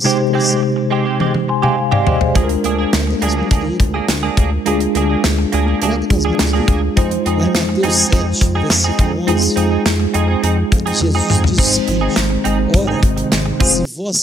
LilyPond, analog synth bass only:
\new Staff \with { instrumentName = "Analog synth bass" } { \clef bass \time 4/4 \key aes \lydian \tempo 4 = 104 r1 | d,8 d,8 d,8 d,8 d,8 d,8 d,8 d,8 | d,8 d,8 d,8 d,8 d,8 d,8 d,8 d,8 | f,8 f,8 f,8 f,8 f,8 f,8 f,8 f,8 |
f,8 f,8 f,8 f,8 f,8 f,8 f,8 f,8 | aes,,8 aes,,8 aes,,8 aes,,8 aes,,8 aes,,8 aes,,8 f,,8 | }